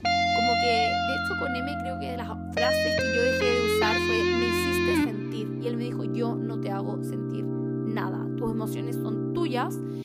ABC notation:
X:1
M:12/8
L:1/8
Q:3/8=48
K:Fmix
V:1 name="Lead electric guitar"
f6 e c _A F3 | z12 |]
V:2 name="Tonewheel organ"
[F,,F,A,CE]12 | [C,B,D=EG]12 |]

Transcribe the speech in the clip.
Como que, de hecho, con M creo que de las frases que yo dejé de usar fue, me hiciste sentir. Y él me dijo, yo no te hago sentir nada. Tus emociones son tuyas